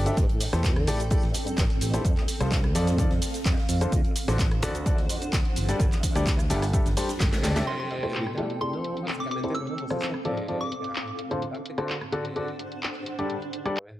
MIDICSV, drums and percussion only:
0, 0, Header, 1, 2, 480
1, 0, Start_track
1, 0, Key_signature, 0, "minor"
1, 0, Tempo, 468750
1, 176, Time_signature, 4, 2, 24, 8
1, 14121, End_track
2, 0, Start_track
2, 0, Title_t, "Drums"
2, 62, Note_on_c, 9, 42, 50
2, 68, Note_on_c, 9, 82, 33
2, 164, Note_off_c, 9, 42, 0
2, 170, Note_off_c, 9, 82, 0
2, 175, Note_on_c, 9, 42, 48
2, 176, Note_off_c, 9, 42, 0
2, 176, Note_on_c, 9, 36, 118
2, 176, Note_on_c, 9, 42, 94
2, 181, Note_on_c, 9, 82, 45
2, 278, Note_off_c, 9, 36, 0
2, 278, Note_off_c, 9, 42, 0
2, 284, Note_off_c, 9, 82, 0
2, 301, Note_on_c, 9, 42, 25
2, 306, Note_off_c, 9, 42, 0
2, 306, Note_on_c, 9, 42, 43
2, 408, Note_off_c, 9, 42, 0
2, 411, Note_on_c, 9, 42, 69
2, 415, Note_on_c, 9, 46, 106
2, 421, Note_on_c, 9, 82, 76
2, 513, Note_off_c, 9, 42, 0
2, 517, Note_off_c, 9, 46, 0
2, 523, Note_off_c, 9, 82, 0
2, 540, Note_on_c, 9, 38, 56
2, 542, Note_on_c, 9, 37, 61
2, 542, Note_on_c, 9, 42, 50
2, 548, Note_on_c, 9, 82, 32
2, 642, Note_off_c, 9, 38, 0
2, 644, Note_off_c, 9, 37, 0
2, 644, Note_off_c, 9, 42, 0
2, 648, Note_on_c, 9, 38, 106
2, 651, Note_off_c, 9, 82, 0
2, 655, Note_on_c, 9, 42, 50
2, 656, Note_on_c, 9, 36, 114
2, 659, Note_on_c, 9, 39, 110
2, 661, Note_on_c, 9, 82, 43
2, 663, Note_off_c, 9, 42, 0
2, 663, Note_on_c, 9, 42, 92
2, 750, Note_off_c, 9, 38, 0
2, 759, Note_off_c, 9, 36, 0
2, 761, Note_off_c, 9, 39, 0
2, 764, Note_off_c, 9, 82, 0
2, 766, Note_off_c, 9, 42, 0
2, 782, Note_on_c, 9, 37, 68
2, 782, Note_on_c, 9, 42, 24
2, 884, Note_off_c, 9, 37, 0
2, 884, Note_off_c, 9, 42, 0
2, 895, Note_on_c, 9, 46, 100
2, 896, Note_on_c, 9, 42, 60
2, 902, Note_on_c, 9, 82, 77
2, 998, Note_off_c, 9, 46, 0
2, 999, Note_off_c, 9, 42, 0
2, 1004, Note_off_c, 9, 82, 0
2, 1023, Note_on_c, 9, 42, 48
2, 1027, Note_off_c, 9, 42, 0
2, 1027, Note_on_c, 9, 42, 38
2, 1029, Note_on_c, 9, 82, 31
2, 1130, Note_off_c, 9, 42, 0
2, 1131, Note_off_c, 9, 82, 0
2, 1132, Note_on_c, 9, 42, 84
2, 1136, Note_off_c, 9, 42, 0
2, 1136, Note_on_c, 9, 36, 121
2, 1136, Note_on_c, 9, 42, 50
2, 1143, Note_on_c, 9, 82, 44
2, 1239, Note_off_c, 9, 36, 0
2, 1239, Note_off_c, 9, 42, 0
2, 1245, Note_off_c, 9, 82, 0
2, 1263, Note_on_c, 9, 42, 26
2, 1264, Note_on_c, 9, 38, 38
2, 1365, Note_off_c, 9, 42, 0
2, 1367, Note_off_c, 9, 38, 0
2, 1370, Note_on_c, 9, 42, 66
2, 1377, Note_on_c, 9, 46, 107
2, 1383, Note_on_c, 9, 82, 78
2, 1473, Note_off_c, 9, 42, 0
2, 1479, Note_off_c, 9, 46, 0
2, 1485, Note_off_c, 9, 82, 0
2, 1503, Note_on_c, 9, 42, 50
2, 1509, Note_on_c, 9, 82, 33
2, 1603, Note_on_c, 9, 38, 121
2, 1605, Note_off_c, 9, 42, 0
2, 1611, Note_off_c, 9, 82, 0
2, 1616, Note_on_c, 9, 36, 113
2, 1616, Note_on_c, 9, 42, 89
2, 1620, Note_on_c, 9, 39, 117
2, 1622, Note_on_c, 9, 82, 45
2, 1706, Note_off_c, 9, 38, 0
2, 1719, Note_off_c, 9, 36, 0
2, 1719, Note_off_c, 9, 42, 0
2, 1722, Note_off_c, 9, 39, 0
2, 1724, Note_off_c, 9, 82, 0
2, 1743, Note_on_c, 9, 42, 24
2, 1845, Note_off_c, 9, 42, 0
2, 1856, Note_on_c, 9, 46, 102
2, 1862, Note_on_c, 9, 42, 71
2, 1862, Note_on_c, 9, 82, 76
2, 1958, Note_off_c, 9, 46, 0
2, 1964, Note_off_c, 9, 42, 0
2, 1964, Note_off_c, 9, 82, 0
2, 1976, Note_on_c, 9, 38, 47
2, 1982, Note_on_c, 9, 42, 52
2, 1988, Note_on_c, 9, 82, 35
2, 2078, Note_off_c, 9, 38, 0
2, 2085, Note_off_c, 9, 42, 0
2, 2091, Note_off_c, 9, 82, 0
2, 2096, Note_on_c, 9, 36, 111
2, 2096, Note_on_c, 9, 42, 51
2, 2099, Note_off_c, 9, 42, 0
2, 2099, Note_on_c, 9, 42, 91
2, 2102, Note_on_c, 9, 82, 45
2, 2199, Note_off_c, 9, 36, 0
2, 2201, Note_off_c, 9, 42, 0
2, 2204, Note_off_c, 9, 82, 0
2, 2222, Note_on_c, 9, 42, 25
2, 2224, Note_on_c, 9, 38, 40
2, 2226, Note_on_c, 9, 39, 34
2, 2325, Note_off_c, 9, 42, 0
2, 2327, Note_off_c, 9, 38, 0
2, 2329, Note_off_c, 9, 39, 0
2, 2335, Note_on_c, 9, 42, 70
2, 2336, Note_on_c, 9, 46, 97
2, 2342, Note_on_c, 9, 82, 81
2, 2437, Note_off_c, 9, 42, 0
2, 2438, Note_off_c, 9, 46, 0
2, 2445, Note_off_c, 9, 82, 0
2, 2463, Note_on_c, 9, 37, 59
2, 2463, Note_on_c, 9, 42, 48
2, 2466, Note_on_c, 9, 38, 55
2, 2469, Note_on_c, 9, 82, 34
2, 2565, Note_off_c, 9, 37, 0
2, 2565, Note_off_c, 9, 42, 0
2, 2569, Note_off_c, 9, 38, 0
2, 2572, Note_off_c, 9, 82, 0
2, 2576, Note_on_c, 9, 36, 112
2, 2576, Note_on_c, 9, 42, 48
2, 2580, Note_on_c, 9, 39, 109
2, 2582, Note_on_c, 9, 38, 118
2, 2582, Note_on_c, 9, 82, 43
2, 2584, Note_off_c, 9, 42, 0
2, 2584, Note_on_c, 9, 42, 97
2, 2679, Note_off_c, 9, 36, 0
2, 2682, Note_off_c, 9, 39, 0
2, 2684, Note_off_c, 9, 38, 0
2, 2684, Note_off_c, 9, 82, 0
2, 2687, Note_off_c, 9, 42, 0
2, 2702, Note_on_c, 9, 37, 65
2, 2702, Note_on_c, 9, 42, 25
2, 2805, Note_off_c, 9, 37, 0
2, 2805, Note_off_c, 9, 42, 0
2, 2816, Note_on_c, 9, 46, 100
2, 2822, Note_on_c, 9, 82, 80
2, 2825, Note_on_c, 9, 42, 64
2, 2918, Note_off_c, 9, 46, 0
2, 2924, Note_off_c, 9, 82, 0
2, 2928, Note_off_c, 9, 42, 0
2, 2940, Note_on_c, 9, 38, 57
2, 2942, Note_on_c, 9, 42, 50
2, 2948, Note_on_c, 9, 82, 33
2, 3042, Note_off_c, 9, 38, 0
2, 3044, Note_off_c, 9, 42, 0
2, 3051, Note_off_c, 9, 82, 0
2, 3055, Note_on_c, 9, 42, 53
2, 3057, Note_off_c, 9, 42, 0
2, 3057, Note_on_c, 9, 36, 111
2, 3057, Note_on_c, 9, 42, 97
2, 3062, Note_on_c, 9, 82, 47
2, 3159, Note_off_c, 9, 36, 0
2, 3160, Note_off_c, 9, 42, 0
2, 3164, Note_off_c, 9, 82, 0
2, 3178, Note_on_c, 9, 38, 48
2, 3182, Note_on_c, 9, 42, 27
2, 3280, Note_off_c, 9, 38, 0
2, 3285, Note_off_c, 9, 42, 0
2, 3292, Note_on_c, 9, 46, 82
2, 3296, Note_off_c, 9, 46, 0
2, 3296, Note_on_c, 9, 46, 104
2, 3302, Note_on_c, 9, 82, 82
2, 3398, Note_off_c, 9, 46, 0
2, 3404, Note_off_c, 9, 82, 0
2, 3422, Note_on_c, 9, 42, 51
2, 3428, Note_on_c, 9, 82, 34
2, 3429, Note_on_c, 9, 38, 40
2, 3524, Note_off_c, 9, 42, 0
2, 3530, Note_off_c, 9, 82, 0
2, 3531, Note_off_c, 9, 38, 0
2, 3536, Note_on_c, 9, 42, 50
2, 3537, Note_on_c, 9, 36, 110
2, 3540, Note_on_c, 9, 39, 114
2, 3541, Note_on_c, 9, 38, 126
2, 3542, Note_on_c, 9, 82, 46
2, 3543, Note_off_c, 9, 42, 0
2, 3543, Note_on_c, 9, 42, 80
2, 3639, Note_off_c, 9, 36, 0
2, 3642, Note_off_c, 9, 39, 0
2, 3643, Note_off_c, 9, 38, 0
2, 3644, Note_off_c, 9, 82, 0
2, 3645, Note_off_c, 9, 42, 0
2, 3662, Note_on_c, 9, 42, 26
2, 3668, Note_on_c, 9, 38, 55
2, 3764, Note_off_c, 9, 42, 0
2, 3771, Note_off_c, 9, 38, 0
2, 3773, Note_on_c, 9, 42, 64
2, 3776, Note_on_c, 9, 46, 98
2, 3782, Note_on_c, 9, 82, 78
2, 3875, Note_off_c, 9, 42, 0
2, 3879, Note_off_c, 9, 46, 0
2, 3885, Note_off_c, 9, 82, 0
2, 3903, Note_on_c, 9, 42, 55
2, 3909, Note_on_c, 9, 82, 34
2, 4005, Note_off_c, 9, 42, 0
2, 4012, Note_off_c, 9, 82, 0
2, 4016, Note_on_c, 9, 42, 52
2, 4017, Note_on_c, 9, 36, 113
2, 4021, Note_off_c, 9, 42, 0
2, 4021, Note_on_c, 9, 42, 83
2, 4022, Note_on_c, 9, 82, 46
2, 4119, Note_off_c, 9, 36, 0
2, 4123, Note_off_c, 9, 42, 0
2, 4125, Note_off_c, 9, 82, 0
2, 4143, Note_on_c, 9, 42, 27
2, 4148, Note_off_c, 9, 42, 0
2, 4148, Note_on_c, 9, 42, 38
2, 4251, Note_off_c, 9, 42, 0
2, 4256, Note_on_c, 9, 46, 101
2, 4259, Note_on_c, 9, 42, 67
2, 4263, Note_on_c, 9, 82, 86
2, 4359, Note_off_c, 9, 46, 0
2, 4361, Note_off_c, 9, 42, 0
2, 4365, Note_off_c, 9, 82, 0
2, 4383, Note_on_c, 9, 37, 55
2, 4383, Note_on_c, 9, 42, 52
2, 4388, Note_on_c, 9, 38, 49
2, 4390, Note_on_c, 9, 82, 35
2, 4486, Note_off_c, 9, 37, 0
2, 4486, Note_off_c, 9, 42, 0
2, 4491, Note_off_c, 9, 38, 0
2, 4492, Note_off_c, 9, 82, 0
2, 4496, Note_on_c, 9, 42, 52
2, 4497, Note_on_c, 9, 36, 115
2, 4499, Note_off_c, 9, 42, 0
2, 4499, Note_on_c, 9, 42, 86
2, 4500, Note_on_c, 9, 39, 107
2, 4503, Note_on_c, 9, 82, 46
2, 4507, Note_on_c, 9, 38, 117
2, 4599, Note_off_c, 9, 36, 0
2, 4601, Note_off_c, 9, 42, 0
2, 4603, Note_off_c, 9, 39, 0
2, 4605, Note_off_c, 9, 82, 0
2, 4609, Note_off_c, 9, 38, 0
2, 4623, Note_on_c, 9, 37, 60
2, 4623, Note_on_c, 9, 42, 26
2, 4725, Note_off_c, 9, 37, 0
2, 4725, Note_off_c, 9, 42, 0
2, 4734, Note_on_c, 9, 42, 64
2, 4736, Note_on_c, 9, 46, 101
2, 4742, Note_on_c, 9, 82, 82
2, 4836, Note_off_c, 9, 42, 0
2, 4839, Note_off_c, 9, 46, 0
2, 4845, Note_off_c, 9, 82, 0
2, 4861, Note_on_c, 9, 42, 40
2, 4863, Note_off_c, 9, 42, 0
2, 4863, Note_on_c, 9, 42, 53
2, 4869, Note_on_c, 9, 82, 34
2, 4965, Note_off_c, 9, 42, 0
2, 4971, Note_off_c, 9, 82, 0
2, 4974, Note_on_c, 9, 42, 82
2, 4976, Note_on_c, 9, 36, 113
2, 4977, Note_off_c, 9, 42, 0
2, 4977, Note_on_c, 9, 42, 54
2, 4983, Note_on_c, 9, 82, 46
2, 5079, Note_off_c, 9, 36, 0
2, 5079, Note_off_c, 9, 42, 0
2, 5086, Note_off_c, 9, 82, 0
2, 5097, Note_on_c, 9, 38, 35
2, 5103, Note_on_c, 9, 42, 27
2, 5199, Note_off_c, 9, 38, 0
2, 5205, Note_off_c, 9, 42, 0
2, 5216, Note_on_c, 9, 46, 96
2, 5223, Note_on_c, 9, 82, 78
2, 5319, Note_off_c, 9, 46, 0
2, 5325, Note_off_c, 9, 82, 0
2, 5343, Note_on_c, 9, 42, 53
2, 5349, Note_on_c, 9, 82, 33
2, 5446, Note_off_c, 9, 42, 0
2, 5452, Note_off_c, 9, 82, 0
2, 5456, Note_on_c, 9, 36, 112
2, 5456, Note_on_c, 9, 38, 124
2, 5456, Note_on_c, 9, 42, 56
2, 5458, Note_off_c, 9, 42, 0
2, 5458, Note_on_c, 9, 42, 94
2, 5460, Note_on_c, 9, 39, 118
2, 5462, Note_on_c, 9, 82, 48
2, 5558, Note_off_c, 9, 38, 0
2, 5559, Note_off_c, 9, 36, 0
2, 5560, Note_off_c, 9, 42, 0
2, 5563, Note_off_c, 9, 39, 0
2, 5565, Note_off_c, 9, 82, 0
2, 5583, Note_on_c, 9, 42, 27
2, 5685, Note_off_c, 9, 42, 0
2, 5694, Note_on_c, 9, 42, 64
2, 5696, Note_on_c, 9, 46, 96
2, 5702, Note_on_c, 9, 82, 80
2, 5796, Note_off_c, 9, 42, 0
2, 5799, Note_off_c, 9, 46, 0
2, 5805, Note_off_c, 9, 82, 0
2, 5821, Note_on_c, 9, 38, 49
2, 5823, Note_on_c, 9, 42, 55
2, 5829, Note_on_c, 9, 82, 36
2, 5924, Note_off_c, 9, 38, 0
2, 5925, Note_off_c, 9, 42, 0
2, 5931, Note_off_c, 9, 82, 0
2, 5934, Note_on_c, 9, 42, 91
2, 5936, Note_off_c, 9, 42, 0
2, 5936, Note_on_c, 9, 36, 114
2, 5936, Note_on_c, 9, 42, 55
2, 5943, Note_on_c, 9, 82, 43
2, 6039, Note_off_c, 9, 36, 0
2, 6039, Note_off_c, 9, 42, 0
2, 6045, Note_off_c, 9, 82, 0
2, 6056, Note_on_c, 9, 38, 47
2, 6063, Note_on_c, 9, 42, 28
2, 6067, Note_on_c, 9, 39, 37
2, 6069, Note_on_c, 9, 82, 32
2, 6159, Note_off_c, 9, 38, 0
2, 6165, Note_off_c, 9, 42, 0
2, 6169, Note_off_c, 9, 39, 0
2, 6172, Note_off_c, 9, 82, 0
2, 6176, Note_on_c, 9, 36, 60
2, 6176, Note_on_c, 9, 46, 100
2, 6179, Note_on_c, 9, 42, 66
2, 6183, Note_on_c, 9, 82, 81
2, 6279, Note_off_c, 9, 36, 0
2, 6279, Note_off_c, 9, 46, 0
2, 6281, Note_off_c, 9, 42, 0
2, 6285, Note_off_c, 9, 82, 0
2, 6297, Note_on_c, 9, 38, 53
2, 6303, Note_on_c, 9, 37, 57
2, 6303, Note_on_c, 9, 42, 56
2, 6309, Note_on_c, 9, 82, 35
2, 6400, Note_off_c, 9, 38, 0
2, 6405, Note_off_c, 9, 37, 0
2, 6405, Note_off_c, 9, 42, 0
2, 6411, Note_off_c, 9, 82, 0
2, 6415, Note_on_c, 9, 42, 81
2, 6416, Note_off_c, 9, 42, 0
2, 6416, Note_on_c, 9, 36, 115
2, 6416, Note_on_c, 9, 42, 52
2, 6420, Note_on_c, 9, 39, 118
2, 6422, Note_on_c, 9, 82, 43
2, 6423, Note_on_c, 9, 38, 124
2, 6518, Note_off_c, 9, 42, 0
2, 6519, Note_off_c, 9, 36, 0
2, 6522, Note_off_c, 9, 39, 0
2, 6525, Note_off_c, 9, 38, 0
2, 6525, Note_off_c, 9, 82, 0
2, 6542, Note_on_c, 9, 37, 62
2, 6542, Note_on_c, 9, 42, 27
2, 6549, Note_on_c, 9, 82, 33
2, 6645, Note_off_c, 9, 37, 0
2, 6645, Note_off_c, 9, 42, 0
2, 6651, Note_off_c, 9, 82, 0
2, 6656, Note_on_c, 9, 46, 99
2, 6661, Note_on_c, 9, 42, 75
2, 6662, Note_on_c, 9, 82, 78
2, 6758, Note_off_c, 9, 46, 0
2, 6763, Note_off_c, 9, 42, 0
2, 6765, Note_off_c, 9, 82, 0
2, 6783, Note_on_c, 9, 37, 58
2, 6783, Note_on_c, 9, 46, 58
2, 6784, Note_on_c, 9, 38, 35
2, 6789, Note_on_c, 9, 82, 33
2, 6885, Note_off_c, 9, 37, 0
2, 6885, Note_off_c, 9, 46, 0
2, 6886, Note_off_c, 9, 38, 0
2, 6891, Note_off_c, 9, 82, 0
2, 6894, Note_on_c, 9, 42, 79
2, 6896, Note_off_c, 9, 42, 0
2, 6896, Note_on_c, 9, 36, 118
2, 6896, Note_on_c, 9, 42, 54
2, 6902, Note_on_c, 9, 82, 46
2, 6998, Note_off_c, 9, 42, 0
2, 6999, Note_off_c, 9, 36, 0
2, 7005, Note_off_c, 9, 82, 0
2, 7021, Note_on_c, 9, 38, 50
2, 7023, Note_on_c, 9, 42, 29
2, 7029, Note_on_c, 9, 82, 34
2, 7124, Note_off_c, 9, 38, 0
2, 7125, Note_off_c, 9, 42, 0
2, 7131, Note_off_c, 9, 82, 0
2, 7136, Note_on_c, 9, 46, 100
2, 7140, Note_off_c, 9, 46, 0
2, 7140, Note_on_c, 9, 46, 74
2, 7142, Note_on_c, 9, 82, 81
2, 7243, Note_off_c, 9, 46, 0
2, 7245, Note_off_c, 9, 82, 0
2, 7261, Note_on_c, 9, 38, 49
2, 7262, Note_on_c, 9, 42, 54
2, 7268, Note_on_c, 9, 82, 35
2, 7364, Note_off_c, 9, 38, 0
2, 7365, Note_off_c, 9, 42, 0
2, 7371, Note_off_c, 9, 82, 0
2, 7373, Note_on_c, 9, 38, 104
2, 7375, Note_on_c, 9, 42, 88
2, 7376, Note_off_c, 9, 38, 0
2, 7376, Note_off_c, 9, 42, 0
2, 7376, Note_on_c, 9, 36, 109
2, 7376, Note_on_c, 9, 38, 63
2, 7376, Note_on_c, 9, 42, 55
2, 7380, Note_on_c, 9, 39, 121
2, 7382, Note_on_c, 9, 82, 48
2, 7478, Note_off_c, 9, 36, 0
2, 7478, Note_off_c, 9, 38, 0
2, 7478, Note_off_c, 9, 42, 0
2, 7482, Note_off_c, 9, 39, 0
2, 7485, Note_off_c, 9, 82, 0
2, 7501, Note_on_c, 9, 38, 101
2, 7503, Note_off_c, 9, 38, 0
2, 7503, Note_on_c, 9, 38, 62
2, 7503, Note_on_c, 9, 42, 27
2, 7507, Note_off_c, 9, 42, 0
2, 7507, Note_on_c, 9, 42, 80
2, 7509, Note_on_c, 9, 82, 32
2, 7605, Note_off_c, 9, 38, 0
2, 7610, Note_off_c, 9, 42, 0
2, 7611, Note_off_c, 9, 82, 0
2, 7612, Note_on_c, 9, 42, 75
2, 7613, Note_on_c, 9, 38, 115
2, 7615, Note_off_c, 9, 38, 0
2, 7615, Note_on_c, 9, 38, 81
2, 7615, Note_on_c, 9, 46, 97
2, 7622, Note_on_c, 9, 82, 81
2, 7714, Note_off_c, 9, 42, 0
2, 7718, Note_off_c, 9, 38, 0
2, 7718, Note_off_c, 9, 46, 0
2, 7724, Note_off_c, 9, 82, 0
2, 7739, Note_on_c, 9, 38, 105
2, 7739, Note_on_c, 9, 42, 75
2, 7742, Note_off_c, 9, 38, 0
2, 7742, Note_off_c, 9, 42, 0
2, 7742, Note_on_c, 9, 38, 80
2, 7742, Note_on_c, 9, 42, 56
2, 7748, Note_on_c, 9, 82, 36
2, 7844, Note_off_c, 9, 38, 0
2, 7844, Note_off_c, 9, 42, 0
2, 7851, Note_off_c, 9, 82, 0
2, 7856, Note_on_c, 9, 42, 47
2, 7856, Note_on_c, 9, 49, 75
2, 7958, Note_off_c, 9, 42, 0
2, 7958, Note_off_c, 9, 49, 0
2, 7983, Note_on_c, 9, 42, 25
2, 8085, Note_off_c, 9, 42, 0
2, 8096, Note_on_c, 9, 42, 85
2, 8199, Note_off_c, 9, 42, 0
2, 8223, Note_on_c, 9, 37, 50
2, 8223, Note_on_c, 9, 42, 48
2, 8325, Note_off_c, 9, 37, 0
2, 8325, Note_off_c, 9, 42, 0
2, 8336, Note_on_c, 9, 42, 47
2, 8340, Note_on_c, 9, 39, 107
2, 8439, Note_off_c, 9, 42, 0
2, 8443, Note_off_c, 9, 39, 0
2, 8464, Note_on_c, 9, 37, 57
2, 8464, Note_on_c, 9, 42, 25
2, 8566, Note_off_c, 9, 37, 0
2, 8566, Note_off_c, 9, 42, 0
2, 8577, Note_on_c, 9, 42, 87
2, 8679, Note_off_c, 9, 42, 0
2, 8703, Note_on_c, 9, 42, 49
2, 8806, Note_off_c, 9, 42, 0
2, 8816, Note_on_c, 9, 42, 49
2, 8919, Note_off_c, 9, 42, 0
2, 8943, Note_on_c, 9, 42, 26
2, 9046, Note_off_c, 9, 42, 0
2, 9056, Note_on_c, 9, 42, 83
2, 9159, Note_off_c, 9, 42, 0
2, 9183, Note_on_c, 9, 42, 48
2, 9285, Note_off_c, 9, 42, 0
2, 9296, Note_on_c, 9, 42, 49
2, 9300, Note_on_c, 9, 39, 113
2, 9398, Note_off_c, 9, 42, 0
2, 9402, Note_off_c, 9, 39, 0
2, 9422, Note_on_c, 9, 42, 25
2, 9525, Note_off_c, 9, 42, 0
2, 9535, Note_on_c, 9, 42, 85
2, 9638, Note_off_c, 9, 42, 0
2, 9662, Note_on_c, 9, 42, 50
2, 9764, Note_off_c, 9, 42, 0
2, 9776, Note_on_c, 9, 42, 47
2, 9878, Note_off_c, 9, 42, 0
2, 9902, Note_on_c, 9, 42, 24
2, 10004, Note_off_c, 9, 42, 0
2, 10016, Note_on_c, 9, 42, 89
2, 10118, Note_off_c, 9, 42, 0
2, 10142, Note_on_c, 9, 37, 54
2, 10142, Note_on_c, 9, 42, 47
2, 10244, Note_off_c, 9, 37, 0
2, 10244, Note_off_c, 9, 42, 0
2, 10256, Note_on_c, 9, 42, 45
2, 10260, Note_on_c, 9, 39, 103
2, 10359, Note_off_c, 9, 42, 0
2, 10363, Note_off_c, 9, 39, 0
2, 10382, Note_on_c, 9, 37, 59
2, 10382, Note_on_c, 9, 42, 23
2, 10485, Note_off_c, 9, 37, 0
2, 10485, Note_off_c, 9, 42, 0
2, 10496, Note_on_c, 9, 42, 83
2, 10598, Note_off_c, 9, 42, 0
2, 10622, Note_on_c, 9, 42, 48
2, 10725, Note_off_c, 9, 42, 0
2, 10736, Note_on_c, 9, 42, 48
2, 10838, Note_off_c, 9, 42, 0
2, 10862, Note_on_c, 9, 42, 25
2, 10964, Note_off_c, 9, 42, 0
2, 10976, Note_on_c, 9, 42, 81
2, 11078, Note_off_c, 9, 42, 0
2, 11102, Note_on_c, 9, 42, 46
2, 11205, Note_off_c, 9, 42, 0
2, 11216, Note_on_c, 9, 42, 50
2, 11220, Note_on_c, 9, 39, 119
2, 11318, Note_off_c, 9, 42, 0
2, 11322, Note_off_c, 9, 39, 0
2, 11343, Note_on_c, 9, 42, 23
2, 11445, Note_off_c, 9, 42, 0
2, 11456, Note_on_c, 9, 42, 83
2, 11558, Note_off_c, 9, 42, 0
2, 11582, Note_on_c, 9, 42, 49
2, 11684, Note_off_c, 9, 42, 0
2, 11696, Note_on_c, 9, 42, 47
2, 11798, Note_off_c, 9, 42, 0
2, 11822, Note_on_c, 9, 42, 24
2, 11925, Note_off_c, 9, 42, 0
2, 11935, Note_on_c, 9, 42, 82
2, 12038, Note_off_c, 9, 42, 0
2, 12061, Note_on_c, 9, 37, 57
2, 12061, Note_on_c, 9, 42, 44
2, 12164, Note_off_c, 9, 37, 0
2, 12164, Note_off_c, 9, 42, 0
2, 12176, Note_on_c, 9, 42, 46
2, 12180, Note_on_c, 9, 39, 102
2, 12278, Note_off_c, 9, 42, 0
2, 12282, Note_off_c, 9, 39, 0
2, 12302, Note_on_c, 9, 37, 59
2, 12302, Note_on_c, 9, 42, 22
2, 12405, Note_off_c, 9, 37, 0
2, 12405, Note_off_c, 9, 42, 0
2, 12415, Note_on_c, 9, 42, 79
2, 12518, Note_off_c, 9, 42, 0
2, 12542, Note_on_c, 9, 42, 46
2, 12644, Note_off_c, 9, 42, 0
2, 12656, Note_on_c, 9, 42, 45
2, 12758, Note_off_c, 9, 42, 0
2, 12782, Note_on_c, 9, 42, 24
2, 12884, Note_off_c, 9, 42, 0
2, 12896, Note_on_c, 9, 42, 85
2, 12998, Note_off_c, 9, 42, 0
2, 13022, Note_on_c, 9, 42, 45
2, 13125, Note_off_c, 9, 42, 0
2, 13136, Note_on_c, 9, 42, 47
2, 13140, Note_on_c, 9, 39, 115
2, 13238, Note_off_c, 9, 42, 0
2, 13242, Note_off_c, 9, 39, 0
2, 13263, Note_on_c, 9, 42, 23
2, 13365, Note_off_c, 9, 42, 0
2, 13377, Note_on_c, 9, 42, 77
2, 13479, Note_off_c, 9, 42, 0
2, 13503, Note_on_c, 9, 42, 48
2, 13605, Note_off_c, 9, 42, 0
2, 13616, Note_on_c, 9, 42, 45
2, 13718, Note_off_c, 9, 42, 0
2, 13743, Note_on_c, 9, 42, 23
2, 13846, Note_off_c, 9, 42, 0
2, 13856, Note_on_c, 9, 42, 83
2, 13959, Note_off_c, 9, 42, 0
2, 13983, Note_on_c, 9, 37, 57
2, 13983, Note_on_c, 9, 42, 45
2, 14085, Note_off_c, 9, 37, 0
2, 14085, Note_off_c, 9, 42, 0
2, 14121, End_track
0, 0, End_of_file